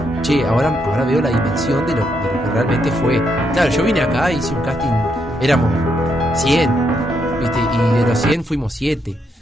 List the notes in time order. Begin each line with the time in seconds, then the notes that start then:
Already playing: E2
0.06 B3
0.17 E4
0.28 G#4
0.40 B4
0.51 E5
0.62 G#5
0.74 E5
0.87 G#4
0.98 B3
1.10 B2
1.21 B3
1.33 G#1
1.44 B3
1.56 E4
1.67 B4
1.79 E4
1.90 E5
2.01 B5
2.13 E5
2.24 B4
2.34 B3
2.46 G#2
2.58 B3
2.69 A1
2.81 C#4
2.92 E4
3.04 A4
3.15 C#5
3.26 E5
3.38 B1
3.50 C#4
3.61 D#4
3.73 A4
3.85 C#5
3.96 D#5
4.08 E2
4.20 B3
4.31 E4
4.43 G#4
4.55 B4
4.68 E5
4.80 G#5
4.92 E5
5.04 G#4
5.16 B3
5.28 B2
5.40 B3
5.51 E1 E2
5.64 B3
5.75 E4
5.86 G#4
5.98 B4
6.09 E5
6.20 G#5
6.31 E5
6.43 G#4
6.55 B3
6.66 B2
6.77 B3
6.88 G#1
7.00 B3
7.10 E4
7.22 B4
7.33 E4
7.45 E5
7.55 B5
7.67 E5
7.78 B4
7.90 B3
8.02 G#2
8.12 B3
8.24 A1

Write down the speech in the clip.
che, ahora, ahora veo la dimensión de lo, de lo que realmente fue. Claro, yo vine acá, hice un casting, éramos 100, ¿viste? Y de los 100 fuimos 7.